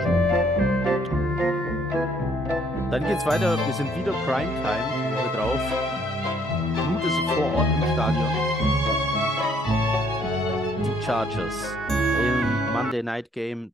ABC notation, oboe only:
X:1
M:2/4
L:1/16
Q:1/4=112
K:Am
V:1 name="Oboe"
z2 a2 z2 a2 | z2 _b2 z2 ^g2 | z2 a2 z2 a2 | z8 |
z8 | z8 | z8 | [K:C#m] z8 |
z8 | z8 | z4 G2 F2 | c4 B3 A |]